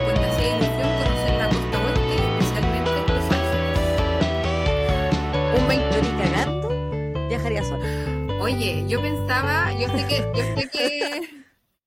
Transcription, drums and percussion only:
0, 0, Header, 1, 2, 480
1, 0, Start_track
1, 0, Tempo, 452489
1, 1123, Time_signature, 4, 2, 24, 8
1, 11266, End_track
2, 0, Start_track
2, 0, Title_t, "Drums"
2, 167, Note_on_c, 9, 51, 82
2, 169, Note_on_c, 9, 36, 104
2, 273, Note_off_c, 9, 51, 0
2, 275, Note_off_c, 9, 36, 0
2, 406, Note_on_c, 9, 51, 74
2, 407, Note_on_c, 9, 36, 98
2, 512, Note_off_c, 9, 51, 0
2, 514, Note_off_c, 9, 36, 0
2, 648, Note_on_c, 9, 51, 79
2, 649, Note_on_c, 9, 38, 121
2, 754, Note_off_c, 9, 51, 0
2, 755, Note_off_c, 9, 38, 0
2, 885, Note_on_c, 9, 46, 81
2, 885, Note_on_c, 9, 51, 67
2, 992, Note_off_c, 9, 46, 0
2, 992, Note_off_c, 9, 51, 0
2, 1123, Note_on_c, 9, 36, 104
2, 1127, Note_on_c, 9, 44, 64
2, 1127, Note_on_c, 9, 51, 59
2, 1230, Note_off_c, 9, 36, 0
2, 1233, Note_off_c, 9, 44, 0
2, 1233, Note_off_c, 9, 51, 0
2, 1362, Note_on_c, 9, 36, 97
2, 1367, Note_on_c, 9, 51, 59
2, 1468, Note_off_c, 9, 36, 0
2, 1473, Note_off_c, 9, 51, 0
2, 1601, Note_on_c, 9, 51, 73
2, 1606, Note_on_c, 9, 38, 100
2, 1707, Note_off_c, 9, 51, 0
2, 1712, Note_off_c, 9, 38, 0
2, 1832, Note_on_c, 9, 51, 53
2, 1938, Note_off_c, 9, 51, 0
2, 2075, Note_on_c, 9, 36, 106
2, 2075, Note_on_c, 9, 51, 87
2, 2181, Note_off_c, 9, 36, 0
2, 2181, Note_off_c, 9, 51, 0
2, 2309, Note_on_c, 9, 51, 71
2, 2312, Note_on_c, 9, 36, 93
2, 2415, Note_off_c, 9, 51, 0
2, 2418, Note_off_c, 9, 36, 0
2, 2551, Note_on_c, 9, 51, 81
2, 2552, Note_on_c, 9, 38, 120
2, 2657, Note_off_c, 9, 51, 0
2, 2658, Note_off_c, 9, 38, 0
2, 2788, Note_on_c, 9, 49, 73
2, 2790, Note_on_c, 9, 36, 102
2, 2894, Note_off_c, 9, 49, 0
2, 2896, Note_off_c, 9, 36, 0
2, 3032, Note_on_c, 9, 44, 66
2, 3032, Note_on_c, 9, 51, 58
2, 3138, Note_off_c, 9, 44, 0
2, 3138, Note_off_c, 9, 51, 0
2, 3267, Note_on_c, 9, 36, 98
2, 3269, Note_on_c, 9, 51, 59
2, 3373, Note_off_c, 9, 36, 0
2, 3375, Note_off_c, 9, 51, 0
2, 3502, Note_on_c, 9, 51, 78
2, 3508, Note_on_c, 9, 38, 108
2, 3609, Note_off_c, 9, 51, 0
2, 3614, Note_off_c, 9, 38, 0
2, 3736, Note_on_c, 9, 51, 52
2, 3842, Note_off_c, 9, 51, 0
2, 3985, Note_on_c, 9, 36, 99
2, 3987, Note_on_c, 9, 51, 88
2, 4091, Note_off_c, 9, 36, 0
2, 4093, Note_off_c, 9, 51, 0
2, 4221, Note_on_c, 9, 51, 76
2, 4224, Note_on_c, 9, 36, 93
2, 4327, Note_off_c, 9, 51, 0
2, 4330, Note_off_c, 9, 36, 0
2, 4465, Note_on_c, 9, 51, 86
2, 4467, Note_on_c, 9, 38, 120
2, 4571, Note_off_c, 9, 51, 0
2, 4573, Note_off_c, 9, 38, 0
2, 4703, Note_on_c, 9, 46, 80
2, 4703, Note_on_c, 9, 51, 67
2, 4809, Note_off_c, 9, 46, 0
2, 4809, Note_off_c, 9, 51, 0
2, 4941, Note_on_c, 9, 36, 99
2, 4942, Note_on_c, 9, 44, 66
2, 4942, Note_on_c, 9, 51, 59
2, 5047, Note_off_c, 9, 36, 0
2, 5048, Note_off_c, 9, 44, 0
2, 5048, Note_off_c, 9, 51, 0
2, 5181, Note_on_c, 9, 36, 98
2, 5185, Note_on_c, 9, 51, 63
2, 5287, Note_off_c, 9, 36, 0
2, 5291, Note_off_c, 9, 51, 0
2, 5422, Note_on_c, 9, 51, 70
2, 5427, Note_on_c, 9, 38, 102
2, 5528, Note_off_c, 9, 51, 0
2, 5533, Note_off_c, 9, 38, 0
2, 5661, Note_on_c, 9, 51, 51
2, 5767, Note_off_c, 9, 51, 0
2, 5901, Note_on_c, 9, 36, 101
2, 5911, Note_on_c, 9, 38, 61
2, 6007, Note_off_c, 9, 36, 0
2, 6017, Note_off_c, 9, 38, 0
2, 6027, Note_on_c, 9, 38, 57
2, 6133, Note_off_c, 9, 38, 0
2, 6263, Note_on_c, 9, 38, 71
2, 6369, Note_off_c, 9, 38, 0
2, 6384, Note_on_c, 9, 38, 90
2, 6490, Note_off_c, 9, 38, 0
2, 6628, Note_on_c, 9, 38, 103
2, 6734, Note_off_c, 9, 38, 0
2, 6744, Note_on_c, 9, 38, 90
2, 6850, Note_off_c, 9, 38, 0
2, 11266, End_track
0, 0, End_of_file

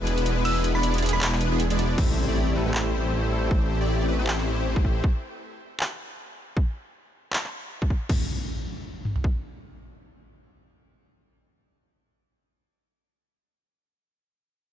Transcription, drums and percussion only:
0, 0, Header, 1, 2, 480
1, 0, Start_track
1, 0, Key_signature, 0, "minor"
1, 0, Tempo, 382166
1, 566, Time_signature, 4, 2, 24, 8
1, 18498, End_track
2, 0, Start_track
2, 0, Title_t, "Drums"
2, 86, Note_on_c, 9, 42, 74
2, 212, Note_off_c, 9, 42, 0
2, 220, Note_on_c, 9, 42, 62
2, 326, Note_off_c, 9, 42, 0
2, 326, Note_on_c, 9, 42, 65
2, 452, Note_off_c, 9, 42, 0
2, 566, Note_on_c, 9, 42, 77
2, 566, Note_on_c, 9, 49, 50
2, 692, Note_off_c, 9, 42, 0
2, 692, Note_off_c, 9, 49, 0
2, 806, Note_on_c, 9, 42, 68
2, 932, Note_off_c, 9, 42, 0
2, 1046, Note_on_c, 9, 42, 84
2, 1172, Note_off_c, 9, 42, 0
2, 1181, Note_on_c, 9, 42, 54
2, 1234, Note_off_c, 9, 42, 0
2, 1234, Note_on_c, 9, 42, 71
2, 1287, Note_off_c, 9, 42, 0
2, 1287, Note_on_c, 9, 42, 53
2, 1332, Note_off_c, 9, 42, 0
2, 1332, Note_on_c, 9, 42, 68
2, 1367, Note_off_c, 9, 42, 0
2, 1367, Note_on_c, 9, 42, 85
2, 1492, Note_off_c, 9, 42, 0
2, 1526, Note_on_c, 9, 39, 113
2, 1526, Note_on_c, 9, 42, 83
2, 1652, Note_off_c, 9, 39, 0
2, 1652, Note_off_c, 9, 42, 0
2, 1660, Note_on_c, 9, 39, 37
2, 1767, Note_on_c, 9, 42, 68
2, 1786, Note_off_c, 9, 39, 0
2, 1892, Note_off_c, 9, 42, 0
2, 2006, Note_on_c, 9, 42, 84
2, 2132, Note_off_c, 9, 42, 0
2, 2140, Note_on_c, 9, 42, 65
2, 2246, Note_off_c, 9, 42, 0
2, 2246, Note_on_c, 9, 42, 68
2, 2372, Note_off_c, 9, 42, 0
2, 2487, Note_on_c, 9, 36, 107
2, 2487, Note_on_c, 9, 57, 78
2, 2612, Note_off_c, 9, 36, 0
2, 2612, Note_off_c, 9, 57, 0
2, 3447, Note_on_c, 9, 39, 113
2, 3572, Note_off_c, 9, 39, 0
2, 4407, Note_on_c, 9, 36, 106
2, 4533, Note_off_c, 9, 36, 0
2, 5367, Note_on_c, 9, 39, 112
2, 5492, Note_off_c, 9, 39, 0
2, 5501, Note_on_c, 9, 39, 34
2, 5627, Note_off_c, 9, 39, 0
2, 5981, Note_on_c, 9, 36, 102
2, 6087, Note_off_c, 9, 36, 0
2, 6087, Note_on_c, 9, 36, 53
2, 6213, Note_off_c, 9, 36, 0
2, 6327, Note_on_c, 9, 36, 114
2, 6453, Note_off_c, 9, 36, 0
2, 7287, Note_on_c, 9, 39, 113
2, 7413, Note_off_c, 9, 39, 0
2, 8247, Note_on_c, 9, 36, 107
2, 8372, Note_off_c, 9, 36, 0
2, 9206, Note_on_c, 9, 39, 111
2, 9332, Note_off_c, 9, 39, 0
2, 9340, Note_on_c, 9, 39, 34
2, 9466, Note_off_c, 9, 39, 0
2, 9820, Note_on_c, 9, 36, 92
2, 9927, Note_off_c, 9, 36, 0
2, 9927, Note_on_c, 9, 36, 57
2, 10052, Note_off_c, 9, 36, 0
2, 10167, Note_on_c, 9, 36, 100
2, 10167, Note_on_c, 9, 57, 71
2, 10292, Note_off_c, 9, 36, 0
2, 10292, Note_off_c, 9, 57, 0
2, 11367, Note_on_c, 9, 47, 54
2, 11493, Note_off_c, 9, 47, 0
2, 11501, Note_on_c, 9, 43, 67
2, 11607, Note_on_c, 9, 36, 78
2, 11627, Note_off_c, 9, 43, 0
2, 11733, Note_off_c, 9, 36, 0
2, 18498, End_track
0, 0, End_of_file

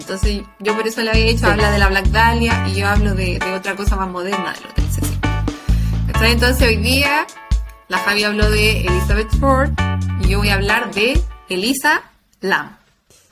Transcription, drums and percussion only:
0, 0, Header, 1, 2, 480
1, 0, Start_track
1, 0, Key_signature, 3, "major"
1, 0, Tempo, 910609
1, 1078, Time_signature, 4, 2, 24, 8
1, 6071, End_track
2, 0, Start_track
2, 0, Title_t, "Drums"
2, 2, Note_on_c, 9, 42, 55
2, 55, Note_off_c, 9, 42, 0
2, 122, Note_on_c, 9, 36, 101
2, 124, Note_on_c, 9, 42, 88
2, 175, Note_off_c, 9, 36, 0
2, 177, Note_off_c, 9, 42, 0
2, 362, Note_on_c, 9, 42, 59
2, 415, Note_off_c, 9, 42, 0
2, 485, Note_on_c, 9, 42, 50
2, 537, Note_off_c, 9, 42, 0
2, 602, Note_on_c, 9, 36, 91
2, 602, Note_on_c, 9, 42, 95
2, 607, Note_on_c, 9, 37, 102
2, 654, Note_off_c, 9, 36, 0
2, 655, Note_off_c, 9, 42, 0
2, 659, Note_off_c, 9, 37, 0
2, 844, Note_on_c, 9, 46, 81
2, 896, Note_off_c, 9, 46, 0
2, 963, Note_on_c, 9, 36, 82
2, 963, Note_on_c, 9, 42, 49
2, 1016, Note_off_c, 9, 36, 0
2, 1016, Note_off_c, 9, 42, 0
2, 1081, Note_on_c, 9, 36, 109
2, 1081, Note_on_c, 9, 42, 88
2, 1133, Note_off_c, 9, 36, 0
2, 1134, Note_off_c, 9, 42, 0
2, 1322, Note_on_c, 9, 42, 74
2, 1375, Note_off_c, 9, 42, 0
2, 1444, Note_on_c, 9, 42, 41
2, 1497, Note_off_c, 9, 42, 0
2, 1557, Note_on_c, 9, 42, 72
2, 1560, Note_on_c, 9, 36, 102
2, 1566, Note_on_c, 9, 37, 97
2, 1610, Note_off_c, 9, 42, 0
2, 1612, Note_off_c, 9, 36, 0
2, 1619, Note_off_c, 9, 37, 0
2, 1796, Note_on_c, 9, 42, 67
2, 1849, Note_off_c, 9, 42, 0
2, 1920, Note_on_c, 9, 42, 58
2, 1973, Note_off_c, 9, 42, 0
2, 2041, Note_on_c, 9, 36, 93
2, 2041, Note_on_c, 9, 42, 89
2, 2094, Note_off_c, 9, 36, 0
2, 2094, Note_off_c, 9, 42, 0
2, 2282, Note_on_c, 9, 42, 58
2, 2334, Note_off_c, 9, 42, 0
2, 2400, Note_on_c, 9, 42, 48
2, 2453, Note_off_c, 9, 42, 0
2, 2520, Note_on_c, 9, 36, 89
2, 2524, Note_on_c, 9, 38, 52
2, 2572, Note_off_c, 9, 36, 0
2, 2576, Note_off_c, 9, 38, 0
2, 2647, Note_on_c, 9, 38, 53
2, 2700, Note_off_c, 9, 38, 0
2, 2763, Note_on_c, 9, 38, 82
2, 2816, Note_off_c, 9, 38, 0
2, 2887, Note_on_c, 9, 38, 84
2, 2939, Note_off_c, 9, 38, 0
2, 2998, Note_on_c, 9, 42, 88
2, 2999, Note_on_c, 9, 36, 108
2, 3051, Note_off_c, 9, 36, 0
2, 3051, Note_off_c, 9, 42, 0
2, 3238, Note_on_c, 9, 42, 72
2, 3291, Note_off_c, 9, 42, 0
2, 3362, Note_on_c, 9, 42, 41
2, 3415, Note_off_c, 9, 42, 0
2, 3476, Note_on_c, 9, 42, 76
2, 3478, Note_on_c, 9, 36, 100
2, 3484, Note_on_c, 9, 37, 100
2, 3528, Note_off_c, 9, 42, 0
2, 3530, Note_off_c, 9, 36, 0
2, 3537, Note_off_c, 9, 37, 0
2, 3714, Note_on_c, 9, 42, 67
2, 3767, Note_off_c, 9, 42, 0
2, 3841, Note_on_c, 9, 42, 55
2, 3894, Note_off_c, 9, 42, 0
2, 3961, Note_on_c, 9, 36, 97
2, 3963, Note_on_c, 9, 42, 90
2, 4014, Note_off_c, 9, 36, 0
2, 4016, Note_off_c, 9, 42, 0
2, 4201, Note_on_c, 9, 42, 59
2, 4254, Note_off_c, 9, 42, 0
2, 4320, Note_on_c, 9, 42, 55
2, 4373, Note_off_c, 9, 42, 0
2, 4439, Note_on_c, 9, 36, 95
2, 4440, Note_on_c, 9, 42, 95
2, 4445, Note_on_c, 9, 37, 107
2, 4491, Note_off_c, 9, 36, 0
2, 4493, Note_off_c, 9, 42, 0
2, 4498, Note_off_c, 9, 37, 0
2, 4681, Note_on_c, 9, 46, 81
2, 4733, Note_off_c, 9, 46, 0
2, 4800, Note_on_c, 9, 36, 87
2, 4800, Note_on_c, 9, 42, 48
2, 4852, Note_off_c, 9, 42, 0
2, 4853, Note_off_c, 9, 36, 0
2, 4916, Note_on_c, 9, 42, 88
2, 4917, Note_on_c, 9, 36, 108
2, 4969, Note_off_c, 9, 42, 0
2, 4970, Note_off_c, 9, 36, 0
2, 5157, Note_on_c, 9, 42, 70
2, 5210, Note_off_c, 9, 42, 0
2, 5279, Note_on_c, 9, 42, 37
2, 5332, Note_off_c, 9, 42, 0
2, 5393, Note_on_c, 9, 42, 73
2, 5396, Note_on_c, 9, 36, 102
2, 5402, Note_on_c, 9, 37, 98
2, 5446, Note_off_c, 9, 42, 0
2, 5449, Note_off_c, 9, 36, 0
2, 5454, Note_off_c, 9, 37, 0
2, 5633, Note_on_c, 9, 42, 68
2, 5685, Note_off_c, 9, 42, 0
2, 5759, Note_on_c, 9, 42, 55
2, 5812, Note_off_c, 9, 42, 0
2, 5878, Note_on_c, 9, 36, 100
2, 5878, Note_on_c, 9, 42, 83
2, 5931, Note_off_c, 9, 36, 0
2, 5931, Note_off_c, 9, 42, 0
2, 6071, End_track
0, 0, End_of_file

